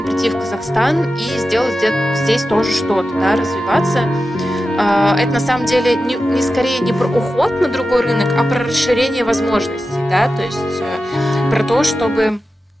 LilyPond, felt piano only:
\new Staff \with { instrumentName = "Felt piano" } { \time 5/4 \key fis \major \tempo 4 = 97 cis'8 eis''8 fis'8 eis'8 fis'8 eis'8 dis'8 cis'8 dis'8 cis'8 | cis'8 eis'8 fis8 eis'8 fis8 eis'8 dis'8 cis'8 dis'8 cis'8 | cis'8 eis'8 fis8 eis''8 fis'8 eis'8 dis'8 cis'8 dis'8 cis'8 | cis'8 eis'8 fis'8 eis''8 fis'8 eis''8 dis'8 cis'8 dis'8 cis'8 | }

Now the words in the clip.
прийти в Казахстан и сделать здесь, тоже что-то, да, развиваться. Э, это на самом деле не, не скорее не про уход на другой рынок, а про расширение возможностей, да, то есть э, про то, чтобы